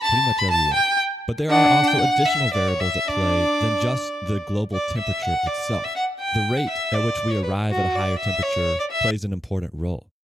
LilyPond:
\new Staff \with { instrumentName = "Violin" } { \time 6/8 \key d \major \tempo 4. = 81 << { a''8. b''16 a''8 g''8 r4 | fis''8. g''16 fis''8 e''8 d''16 cis''16 e''8 | d''2~ d''8 r8 | d''8 e''8 fis''8 d''8. e''16 fis''8 |
g''8. fis''16 e''8 d''8. cis''16 b'8 | fis'8 d''8 e''8 cis''8. d''16 e''8 | } \\ { r2. | d'8. r2 r16 | d'4. r4. | r2. |
r2. | r2. | } >> }